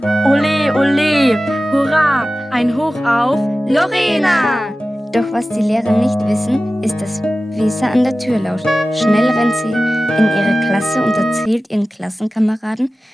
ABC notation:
X:1
M:4/4
L:1/8
Q:1/4=84
K:G#m
V:1 name="Oboe"
f d f e d f2 z | z8 | z8 | c d2 f =g2 d2 |]
V:2 name="Nylon-string guitar" clef=bass
G,, D, F D, D D, ^B, D, | C, G, B G, G G, E G, | G,, D, F D, D D, B, D, | D, A, G A, D, A, =G A, |]